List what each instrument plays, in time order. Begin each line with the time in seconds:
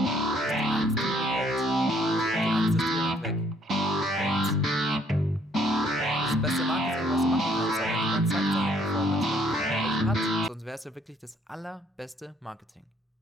0.05 overdriven electric guitar D2 A2 D3
0.35 overdriven electric guitar D3 A3 D4
0.51 overdriven electric guitar D2 A2 D3
0.82 overdriven electric guitar D2 A2
0.97 overdriven electric guitar C3 G3 C4
1.88 overdriven electric guitar A2 E3 A3
2.19 overdriven electric guitar A3 E4 A4
2.33 overdriven electric guitar A2 E3 A3
2.64 overdriven electric guitar A2 E3
2.79 overdriven electric guitar E3 B3 E4
3.11 muted overdriven electric guitar stroke
3.25 overdriven electric guitar A2 E3
3.71 overdriven electric guitar G2 D3 G3
4.02 overdriven electric guitar G3 D4 G4
4.18 overdriven electric guitar G2 D3 G3
4.49 overdriven electric guitar G2 D3
4.64 overdriven electric guitar D3 A3 D4
4.96 muted overdriven electric guitar stroke
5.10 overdriven electric guitar G2 D3
5.55 overdriven electric guitar D2 A2 D3
5.85 overdriven electric guitar D3 A3 D4
6.00 overdriven electric guitar D2 A2 D3
6.30 overdriven electric guitar D2 A2
6.47 overdriven electric guitar F2 C3 F3
7.39 overdriven electric guitar A2 E3 A3
7.69 overdriven electric guitar A3 E4 A4
7.84 overdriven electric guitar A2 E3 A3
8.16 overdriven electric guitar A2 E3
8.30 overdriven electric guitar G2 D3 G3
9.22 overdriven electric guitar D2 A2 D3
9.53 overdriven electric guitar D3 A3 D4
9.69 overdriven electric guitar D2 A2 D3
10.00 overdriven electric guitar D2 A2
10.14 overdriven electric guitar A2 E3 A3